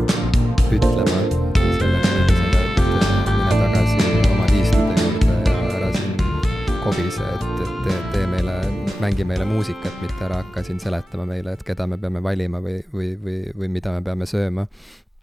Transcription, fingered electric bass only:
0, 0, Header, 1, 2, 480
1, 0, Start_track
1, 0, Tempo, 487805
1, 1529, Time_signature, 4, 2, 24, 8
1, 14049, End_track
2, 0, Start_track
2, 0, Title_t, "Fingered electric bass"
2, 0, Program_c, 0, 33
2, 218, Note_on_c, 0, 34, 100
2, 300, Note_off_c, 0, 34, 0
2, 331, Note_on_c, 0, 46, 99
2, 510, Note_off_c, 0, 46, 0
2, 701, Note_on_c, 0, 34, 94
2, 782, Note_off_c, 0, 34, 0
2, 808, Note_on_c, 0, 46, 102
2, 988, Note_off_c, 0, 46, 0
2, 1288, Note_on_c, 0, 28, 89
2, 1468, Note_off_c, 0, 28, 0
2, 1527, Note_on_c, 0, 29, 108
2, 1708, Note_off_c, 0, 29, 0
2, 1767, Note_on_c, 0, 29, 93
2, 1948, Note_off_c, 0, 29, 0
2, 2139, Note_on_c, 0, 29, 108
2, 2221, Note_off_c, 0, 29, 0
2, 2248, Note_on_c, 0, 41, 109
2, 2428, Note_off_c, 0, 41, 0
2, 2728, Note_on_c, 0, 29, 94
2, 2908, Note_off_c, 0, 29, 0
2, 2968, Note_on_c, 0, 31, 94
2, 3149, Note_off_c, 0, 31, 0
2, 3205, Note_on_c, 0, 32, 96
2, 3387, Note_off_c, 0, 32, 0
2, 3447, Note_on_c, 0, 33, 115
2, 3628, Note_off_c, 0, 33, 0
2, 3688, Note_on_c, 0, 33, 108
2, 3869, Note_off_c, 0, 33, 0
2, 4062, Note_on_c, 0, 33, 97
2, 4143, Note_off_c, 0, 33, 0
2, 4171, Note_on_c, 0, 45, 96
2, 4351, Note_off_c, 0, 45, 0
2, 4542, Note_on_c, 0, 33, 98
2, 4651, Note_on_c, 0, 45, 95
2, 4665, Note_off_c, 0, 33, 0
2, 4830, Note_off_c, 0, 45, 0
2, 5132, Note_on_c, 0, 33, 88
2, 5311, Note_off_c, 0, 33, 0
2, 5370, Note_on_c, 0, 34, 97
2, 5550, Note_off_c, 0, 34, 0
2, 5745, Note_on_c, 0, 34, 82
2, 5824, Note_off_c, 0, 34, 0
2, 6091, Note_on_c, 0, 38, 84
2, 6270, Note_off_c, 0, 38, 0
2, 6330, Note_on_c, 0, 34, 81
2, 6510, Note_off_c, 0, 34, 0
2, 7049, Note_on_c, 0, 33, 75
2, 7229, Note_off_c, 0, 33, 0
2, 7288, Note_on_c, 0, 34, 92
2, 7567, Note_off_c, 0, 34, 0
2, 7661, Note_on_c, 0, 36, 82
2, 7742, Note_off_c, 0, 36, 0
2, 7903, Note_on_c, 0, 34, 84
2, 7983, Note_off_c, 0, 34, 0
2, 8012, Note_on_c, 0, 46, 85
2, 8191, Note_off_c, 0, 46, 0
2, 8249, Note_on_c, 0, 34, 85
2, 8429, Note_off_c, 0, 34, 0
2, 8489, Note_on_c, 0, 36, 77
2, 8669, Note_off_c, 0, 36, 0
2, 8969, Note_on_c, 0, 28, 76
2, 9149, Note_off_c, 0, 28, 0
2, 14049, End_track
0, 0, End_of_file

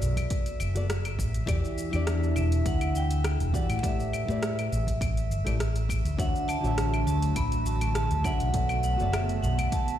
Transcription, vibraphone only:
0, 0, Header, 1, 2, 480
1, 0, Start_track
1, 0, Key_signature, 2, "major"
1, 0, Tempo, 588235
1, 1211, Time_signature, 4, 2, 24, 8
1, 8155, End_track
2, 0, Start_track
2, 0, Title_t, "Vibraphone"
2, 0, Program_c, 0, 11
2, 0, Note_on_c, 0, 74, 89
2, 458, Note_off_c, 0, 74, 0
2, 1932, Note_on_c, 0, 76, 105
2, 2155, Note_off_c, 0, 76, 0
2, 2172, Note_on_c, 0, 78, 109
2, 2419, Note_off_c, 0, 78, 0
2, 2420, Note_on_c, 0, 79, 121
2, 2897, Note_on_c, 0, 78, 96
2, 2910, Note_off_c, 0, 79, 0
2, 3141, Note_off_c, 0, 78, 0
2, 3144, Note_on_c, 0, 76, 99
2, 4065, Note_off_c, 0, 76, 0
2, 5052, Note_on_c, 0, 78, 114
2, 5288, Note_on_c, 0, 81, 114
2, 5299, Note_off_c, 0, 78, 0
2, 5736, Note_off_c, 0, 81, 0
2, 5768, Note_on_c, 0, 81, 107
2, 5877, Note_off_c, 0, 81, 0
2, 6010, Note_on_c, 0, 83, 115
2, 6234, Note_off_c, 0, 83, 0
2, 6251, Note_on_c, 0, 81, 102
2, 6474, Note_off_c, 0, 81, 0
2, 6491, Note_on_c, 0, 81, 110
2, 6736, Note_on_c, 0, 78, 107
2, 6738, Note_off_c, 0, 81, 0
2, 7204, Note_off_c, 0, 78, 0
2, 7214, Note_on_c, 0, 78, 99
2, 7435, Note_off_c, 0, 78, 0
2, 7450, Note_on_c, 0, 76, 100
2, 7558, Note_off_c, 0, 76, 0
2, 7691, Note_on_c, 0, 78, 107
2, 7933, Note_on_c, 0, 81, 112
2, 7938, Note_off_c, 0, 78, 0
2, 8155, Note_off_c, 0, 81, 0
2, 8155, End_track
0, 0, End_of_file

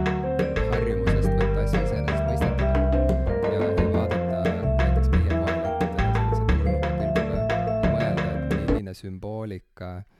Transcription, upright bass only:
0, 0, Header, 1, 2, 480
1, 0, Start_track
1, 0, Key_signature, -1, "minor"
1, 0, Tempo, 338409
1, 78, Time_signature, 4, 2, 24, 8
1, 12461, End_track
2, 0, Start_track
2, 0, Title_t, "Upright bass"
2, 0, Program_c, 0, 32
2, 0, Note_on_c, 0, 38, 78
2, 718, Note_off_c, 0, 38, 0
2, 794, Note_on_c, 0, 33, 84
2, 1464, Note_off_c, 0, 33, 0
2, 1511, Note_on_c, 0, 31, 85
2, 2631, Note_off_c, 0, 31, 0
2, 2711, Note_on_c, 0, 38, 76
2, 3381, Note_off_c, 0, 38, 0
2, 3432, Note_on_c, 0, 36, 81
2, 4552, Note_off_c, 0, 36, 0
2, 4629, Note_on_c, 0, 43, 81
2, 5300, Note_off_c, 0, 43, 0
2, 5353, Note_on_c, 0, 41, 75
2, 6472, Note_off_c, 0, 41, 0
2, 6559, Note_on_c, 0, 36, 82
2, 7226, Note_off_c, 0, 36, 0
2, 7285, Note_on_c, 0, 40, 80
2, 8399, Note_off_c, 0, 40, 0
2, 8482, Note_on_c, 0, 33, 85
2, 9148, Note_off_c, 0, 33, 0
2, 9193, Note_on_c, 0, 38, 86
2, 10314, Note_off_c, 0, 38, 0
2, 10394, Note_on_c, 0, 33, 83
2, 11065, Note_off_c, 0, 33, 0
2, 11107, Note_on_c, 0, 38, 75
2, 12231, Note_off_c, 0, 38, 0
2, 12315, Note_on_c, 0, 33, 80
2, 12461, Note_off_c, 0, 33, 0
2, 12461, End_track
0, 0, End_of_file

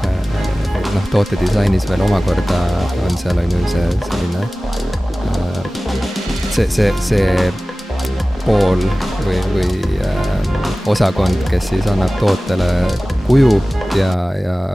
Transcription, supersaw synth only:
0, 0, Header, 1, 2, 480
1, 0, Start_track
1, 0, Key_signature, -4, "minor"
1, 0, Tempo, 408163
1, 42, Time_signature, 4, 2, 24, 8
1, 16632, End_track
2, 0, Start_track
2, 0, Title_t, "Supersaw synth"
2, 0, Program_c, 0, 81
2, 0, Note_on_c, 0, 56, 72
2, 0, Note_on_c, 0, 60, 91
2, 42, Note_on_c, 0, 58, 75
2, 7676, Note_off_c, 0, 56, 0
2, 7676, Note_off_c, 0, 58, 0
2, 7676, Note_off_c, 0, 60, 0
2, 7723, Note_on_c, 0, 53, 82
2, 7723, Note_on_c, 0, 56, 78
2, 7723, Note_on_c, 0, 60, 88
2, 11524, Note_off_c, 0, 60, 0
2, 11562, Note_on_c, 0, 58, 91
2, 15356, Note_off_c, 0, 53, 0
2, 15403, Note_on_c, 0, 60, 89
2, 16632, Note_off_c, 0, 56, 0
2, 16632, Note_off_c, 0, 58, 0
2, 16632, Note_off_c, 0, 60, 0
2, 16632, End_track
0, 0, End_of_file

